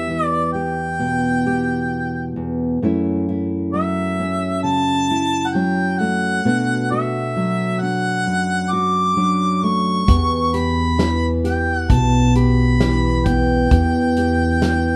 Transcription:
Already playing: nylon-string guitar E2 B3 G4, harmonica E5
0.09 nylon-string guitar E3
0.25 harmonica D5
0.52 nylon-string guitar G4, harmonica G5
0.99 nylon-string guitar B2
1.47 nylon-string guitar G4
2.36 nylon-string guitar E2
2.82 nylon-string guitar F#2 A3 C#4 E4
3.29 nylon-string guitar E4
3.73 nylon-string guitar F#3, harmonica E5
4.20 nylon-string guitar C#4
4.63 nylon-string guitar C#3, harmonica A5
5.10 nylon-string guitar E4
5.47 harmonica F#5
5.54 nylon-string guitar F#3 C#4, harmonica G5
5.99 nylon-string guitar A3, harmonica F#5
6.45 nylon-string guitar B2 A3 D4 F#4
6.91 nylon-string guitar F#4, harmonica E5
7.36 nylon-string guitar F#3
7.81 nylon-string guitar D4, harmonica F#5
8.27 nylon-string guitar F#2
8.71 nylon-string guitar F#4, harmonica D6
9.17 nylon-string guitar F#3 D4
9.63 nylon-string guitar A3, harmonica C#6
10.08 nylon-string guitar E2 B3 G4, upright bass E2, kick, closed hi-hat
10.54 nylon-string guitar G4, harmonica B5, closed hi-hat
10.98 nylon-string guitar E3, snare, closed hi-hat
11.44 nylon-string guitar G4, harmonica G5, closed hi-hat
11.76 harmonica F#5
11.89 upright bass B1, nylon-string guitar B2, harmonica A5, kick, closed hi-hat
12.35 nylon-string guitar G4, harmonica B5, closed hi-hat
12.80 nylon-string guitar E3 G4, snare, closed hi-hat
13.26 nylon-string guitar B3, harmonica G5, kick, closed hi-hat
13.71 nylon-string guitar E2 B3 G4, upright bass E2, kick, closed hi-hat
14.16 nylon-string guitar G4, closed hi-hat
14.62 nylon-string guitar E3, snare, closed hi-hat

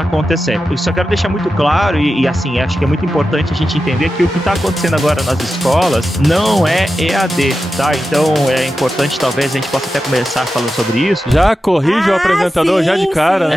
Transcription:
Already playing: synth drone F3
0.02 acid bass F2
0.12 acid bass F2
0.23 acid bass F2
0.54 acid bass F3
0.65 acid bass F2
0.86 acid bass F2
0.97 acid bass F2
1.08 acid bass F2
1.18 acid bass F2, riser
1.29 acid bass F2
1.39 acid bass F3
1.50 acid bass G#2
1.60 acid bass D#3
1.71 acid bass F2
1.81 acid bass F2
1.92 acid bass F2
2.23 acid bass F3
2.34 acid bass F2
2.55 acid bass F2
2.65 acid bass F2
2.77 acid bass F2
2.86 acid bass F2
2.98 acid bass F2
3.08 acid bass F3
3.19 acid bass G#2
3.29 acid bass D#3
3.40 acid bass F2
3.50 acid bass F2
3.61 acid bass F2
3.92 acid bass G#2
4.03 acid bass F2
4.24 acid bass F2
4.34 acid bass F3
4.45 acid bass F2
4.55 acid bass F2, synth drone F3, snare, closed hi-hat, tambourine, riser
4.67 acid bass F2, closed hi-hat
4.76 acid bass F3, open hi-hat, tambourine
4.88 acid bass G#2, closed hi-hat
4.98 acid bass D#3, snare, closed hi-hat, tambourine
5.09 acid bass F2, closed hi-hat
5.19 acid bass F2, open hi-hat, tambourine
5.30 acid bass F2, closed hi-hat
5.40 snare, closed hi-hat, tambourine
5.51 snare, closed hi-hat
5.61 acid bass F3, open hi-hat, tambourine
5.72 acid bass F2, closed hi-hat
5.82 snare, closed hi-hat, tambourine
5.93 acid bass F2, closed hi-hat
6.03 acid bass F2, open hi-hat, tambourine
6.14 acid bass F2, closed hi-hat
6.24 acid bass F2, snare, closed hi-hat, tambourine
6.35 acid bass F2, snare, closed hi-hat
6.46 acid bass F3, open hi-hat, tambourine
6.57 acid bass G#2, closed hi-hat
6.66 acid bass D#3, snare, closed hi-hat, tambourine
6.78 acid bass F2, closed hi-hat
6.87 acid bass F2, open hi-hat, tambourine
6.99 acid bass F2, closed hi-hat
7.09 snare, closed hi-hat, tambourine
7.20 closed hi-hat
7.30 acid bass F3, snare, open hi-hat, tambourine
7.41 acid bass F2, snare, closed hi-hat
7.50 snare, closed hi-hat, tambourine
7.62 acid bass F2, closed hi-hat
7.72 acid bass F2, open hi-hat, tambourine
7.83 acid bass F2, closed hi-hat
7.93 acid bass F2, snare, closed hi-hat, tambourine
8.05 acid bass F2, closed hi-hat
8.14 acid bass F3, snare, open hi-hat, tambourine
8.26 acid bass G#2, closed hi-hat
8.36 acid bass D#3, snare, closed hi-hat, tambourine
8.47 acid bass F2, closed hi-hat
8.57 acid bass F2, snare, open hi-hat, tambourine
8.68 acid bass F2, closed hi-hat
8.78 snare, closed hi-hat, tambourine
8.89 snare, closed hi-hat
8.99 acid bass F3, snare, open hi-hat, tambourine
9.10 acid bass F2, closed hi-hat
9.20 snare, closed hi-hat, tambourine
9.31 acid bass F2, closed hi-hat
9.41 acid bass F2, snare, open hi-hat, tambourine
9.52 acid bass F2, closed hi-hat
9.62 acid bass F2, snare, closed hi-hat, tambourine
9.74 acid bass F2, snare, closed hi-hat
9.84 acid bass F3, snare, open hi-hat, tambourine
9.95 acid bass G#2, snare, closed hi-hat
10.04 acid bass D#3, snare, closed hi-hat, tambourine
10.16 acid bass F2, snare, closed hi-hat
10.26 acid bass F2, snare, open hi-hat, tambourine
10.37 acid bass F2, snare, closed hi-hat
10.47 snare, closed hi-hat, tambourine
10.58 snare, closed hi-hat
10.68 acid bass G#2, snare, open hi-hat, tambourine
10.79 snare, closed hi-hat
11.00 acid bass F2
11.10 acid bass D#2
11.21 acid bass F2
11.31 acid bass F2, synth drone F3, kick, closed hi-hat, crash, ride, tambourine, sub drop
11.43 sub bass F1, closed hi-hat

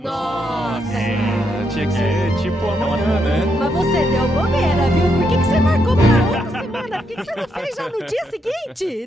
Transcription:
0.15 double bass section A#1, timpani A#2, cello section A#2, viola section A#3 D4, violin section A#4 F5
0.64 violin section G5
0.87 double bass section G#1, cello section G#2, viola section F4, violin section C5 F5 G#5
1.26 violin section A#5
1.36 violin section F5
1.59 double bass section G1, cello section G2, viola section G4, violin section A#4 D#5 G5
1.96 violin section A5
2.07 violin section A#5
2.29 double bass section F1, cello section F2, viola section A3 A4, violin section C5 D5 C6
2.53 violin section A#5
2.98 double bass section D#2, cello section D#2, viola section G4, violin section C5 G5
3.47 violin section A5
3.70 double bass section E1, cello section E2, viola section G3 G4, violin section A#4 C5 A#5
4.20 violin section G5
4.43 double bass section F1, timpani F2, cello section F2, viola section F4, violin section C5 A5
4.51 timpani F2
4.58 timpani F2
4.66 timpani F2
4.71 timpani F2, violin section F5
4.83 timpani F2
4.90 timpani F2
4.98 timpani F2
5.06 timpani F2
5.14 timpani F2
5.19 viola section A3 C4, violin section A4 C5 A5
5.23 timpani F2
5.31 timpani F2
5.39 timpani F2
5.47 timpani F2
5.57 timpani F2
5.65 timpani F2
5.72 timpani F2
5.81 timpani F2
5.90 timpani F2
5.98 double bass section A#1, timpani A#2, cello section A#2, viola section A#3 D4, violin section F4 D5 A#5

